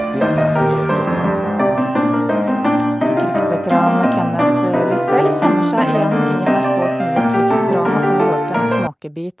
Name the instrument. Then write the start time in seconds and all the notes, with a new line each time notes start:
grand piano
Already playing: D2 F4
0.21 D#2 D#4 C5
0.38 D#5
0.55 G4 A#4
0.89 G2 C5
1.07 F2
1.24 G2
1.44 G#2
1.59 C3 G4 D5
1.78 C4
1.95 A#2 D4 C5
2.13 A#4
2.29 G#2 D#4 C5
2.48 C4
2.64 A#2 D4 G5
3.01 C3 D#4
3.17 F4
3.34 G2 D#4
3.70 G#2 C4 F5
3.86 A#3
4.03 A#2 C4 D#5
4.39 B2 D4 D5
4.73 C3 D#4 B4
4.91 F4
5.08 D3 G4
5.25 D#4
5.42 F3 D4
5.77 D#3 C4 C5
5.95 D#4
6.11 D3 A#3
6.46 C3 C4 D#5
6.64 D5
6.82 D#5
7.00 F5
7.16 A#2 A#3 G5
7.33 G4
7.50 C3 A3 A4
7.68 G3
7.85 D3 A#3 A#4
8.03 G4
8.19 F4 A4
8.54 A#2 A#4
8.71 C5